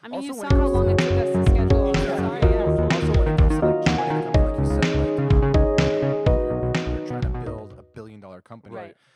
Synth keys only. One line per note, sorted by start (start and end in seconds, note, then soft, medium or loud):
0.50 1.30 C#4 medium
0.50 1.30 F#4 medium
0.50 1.30 G#4 medium
0.50 1.30 C#5 medium
1.70 2.30 C#4 medium
1.70 2.30 F#4 medium
1.70 2.30 G#4 medium
1.70 2.30 C#5 medium
2.42 3.22 F4 medium
2.42 3.22 F#4 medium
2.42 3.22 A#4 medium
2.42 3.22 D#5 medium
3.62 4.22 F4 medium
3.62 4.22 F#4 medium
3.62 4.22 A#4 medium
3.62 3.85 D#5 medium
3.86 3.98 F#5 medium
3.98 4.32 G#5 medium
4.34 5.14 D#4 medium
4.34 5.14 G#4 medium
4.34 5.14 C#5 medium
4.34 5.14 D#5 medium
5.54 6.14 D#4 medium
5.54 6.14 G#4 medium
5.54 6.14 C#5 medium
5.54 6.14 D#5 medium
6.26 7.06 D#4 medium
6.26 7.06 F#4 medium
6.26 7.06 B4 medium
6.26 7.06 D#5 medium
7.46 8.06 D#4 medium
7.46 8.06 F#4 medium
7.46 8.06 B4 medium
7.46 8.06 D#5 medium